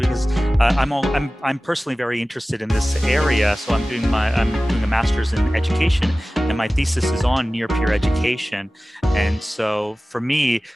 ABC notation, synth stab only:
X:1
M:4/4
L:1/16
Q:1/4=90
K:Ebm
V:1 name="Synth stab"
[=CGA]4 z2 [CGA] z8 z | [DFA] z2 [DFA] z2 [DFA] z [DFA] z2 [DFA] z4 | [EGB]4 z2 [EGB] z3 [EGB] z3 [EGB] z | [EGB] z4 z [EGB]2 z8 |]